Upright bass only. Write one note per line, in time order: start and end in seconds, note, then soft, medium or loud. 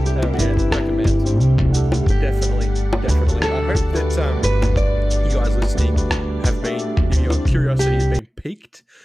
0.00 0.29 C2 medium
0.39 0.97 G1 medium
1.05 1.39 G1 medium
1.39 1.98 C2 medium
2.07 2.99 G1 medium
3.08 4.34 D2 loud
4.43 5.69 G1 medium
5.78 6.36 D2 medium
7.12 7.35 D2 loud
7.46 8.19 C2 medium